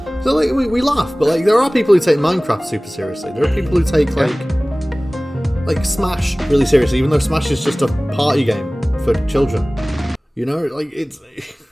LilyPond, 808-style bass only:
\new Staff \with { instrumentName = "808-style bass" } { \clef bass \time 4/4 \key des \lydian \tempo 4 = 142 r1 | r1 | c,8 bes,,16 c,4 c8. c,4. | r8. f,8. f,,8 aes,,8 f,,4 aes,,8 |
des,8 des16 des,4 f8. aes,4. | r8. c,8. g,,8. aes,16 aes,,8. ees,8. | }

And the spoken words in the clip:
So like we, we laugh, but like there are people who take Minecraft super seriously. There are people who mm. take like like Smash really seriously, even though Smash is just a party game for children. You know, like it's